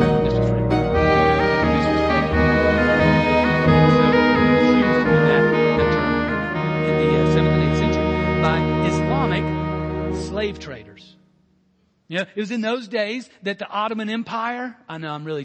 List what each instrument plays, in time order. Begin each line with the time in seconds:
Already playing: double bass section D#2, cello section D#3, timpani D#3, harp D#3 F#3 A#3 D#4 A#4, french horn section F#3 D#4, clarinet D#4, violin section D#5
0.00 viola section F#3 D#4, harp F#4, violin section F#5
0.12 harp D#5
0.23 double bass section A#1, cello section A#2, harp A#5
0.35 harp F#5
0.47 harp A#5
0.59 harp F#4
0.70 viola section F#3 D#4, harp A#4, violin section F#5
0.76 harp D#3
0.80 harp F#3 A#3
0.84 harp D#4
0.89 harp C#5
0.93 double bass section D#2, cello section D#3, viola section G3 D#4, oboe G4, violin section D#5 G5
1.17 viola section A#3 C#4, violin section C#5
1.40 viola section G3 D#4, oboe A#4, violin section D#5
1.63 double bass section D#2, cello section D#3, viola section A#3 C#4, oboe G#4, violin section C#5 D#5
1.86 viola section G3 D#4, violin section D#5
2.09 viola section A#3 C#4, oboe G4, violin section C#5
2.14 harp D#3
2.18 harp G#3
2.23 harp D#4
2.27 harp B4
2.32 double bass section D#2, cello section D#3, viola section B3 D#4, oboe F#4, violin section G#4 D#5
2.55 viola section G#3 B3, violin section B4
2.77 viola section B3 D#4, oboe F4, violin section G#4
2.99 double bass section D#2, cello section D#3, viola section G#3 B3, oboe D#4, violin section B4
3.23 viola section B3 D#4, violin section G#4
3.44 viola section G#3 B3, oboe F#4, violin section B4
3.49 harp D#3
3.53 harp G#3
3.58 harp D#4
3.62 harp B4
3.66 double bass section D#2, cello section D#3, viola section B3 D#4, violin section G#4 B4, oboe G#4
3.89 viola section G#3 B3, violin section B4
4.12 viola section B3 D#4, violin section G#4, oboe A#4
4.35 double bass section D#2, cello section D#3, viola section G#3 B3, oboe G#4, violin section B4
4.58 viola section B3 D#4, violin section G#4
4.81 viola section G#3 B3, oboe F#4, violin section B4
4.87 harp D#3
4.92 harp G#3
4.96 harp D4
5.00 harp A#4
5.05 double bass section D#2, cello section D#3, viola section A#3 D4, oboe F4, violin section G#4 A#4
5.28 viola section G#3 F4, violin section A#4
5.52 viola section A#3 D4, oboe D#4, violin section G#4
5.78 double bass section D#2, cello section D#3, viola section G#3 F4, oboe D4, violin section A#4
6.04 viola section A#3 D4, violin section G#4
6.29 viola section G#3 F4, oboe F4, violin section A#4
6.54 double bass section D#2, harp D#3, cello section D#3, viola section F#3, violin section D#4 A#4, oboe D#4
6.61 harp F#3
6.68 harp D#4
6.75 harp A#4
6.82 harp D#5